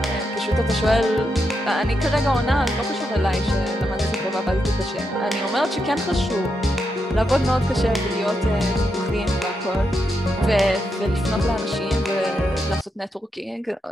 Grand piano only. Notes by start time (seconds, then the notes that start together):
Already playing: G#3 C4 A#4 G5
0.81 G#3 C4
0.86 A#4 G5
2.46 G#3 C4 G5
2.52 A#4
3.45 G#3 C4 G5
3.51 A#4
5.09 G#3 C4
5.13 A#4 G5
6.09 G#3 F5
6.13 F#3 A#4
7.74 F#3 G#3 F5
7.79 A#4
8.73 G#3 F5
8.77 F#3 A#4
10.38 G#3 F5
10.42 F#3 A#4
11.36 G3 C#4
11.40 D#4 A#4